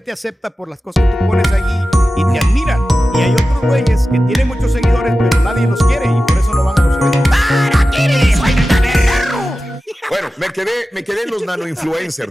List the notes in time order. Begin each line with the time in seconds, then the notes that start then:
0.96 F#1 F#3 F4 F#4 A#4 F5, kick
1.20 F#2
1.32 F#2 F4 F#4 A#4
1.44 F#1 F6, finger snap, kick
1.69 F#2
1.93 F#1 F4 F#4 A#4 C#6, kick
2.17 F#2
2.41 A1 C#6, finger snap, kick
2.65 A#1
2.90 B1 B3 D#4 A#4 B5, kick
3.14 B2 B3 D#4 A#4 A#5
3.26 B2
3.38 B1, finger snap, kick
3.62 B2 B3 D#4 A#4
3.87 B1, kick
4.11 B2
4.35 G#1, finger snap, kick
4.59 A1
4.83 A#1 F4 F#4 G#4 A#4 F5, kick
5.08 A#2
5.19 A#2 F4 F#4 A#4
5.31 A#1 F6, finger snap, kick
5.56 A#2
5.80 A#1 F4 F#4 A#4 C#6, kick
6.04 A#2
6.28 B1 C#6, finger snap, kick
6.53 C2 D#6
6.77 C#2 C#3 B3 C#4 F4 B4 F6, kick
7.01 C#3 C#4 F4 B4 C#6
7.13 C#3, finger snap
7.25 C#2 F6, finger snap, kick
7.49 C#3 C#4 F4 A#4
7.73 C#2 F6, kick
7.98 C#3
8.22 E1, kick, snare
8.34 snare
8.46 F1, snare
8.58 snare
8.70 F#1 F4 F#4 A#4 F#6, kick, snare
8.94 F#1 F4 F#4 A#4 F#6, kick, crash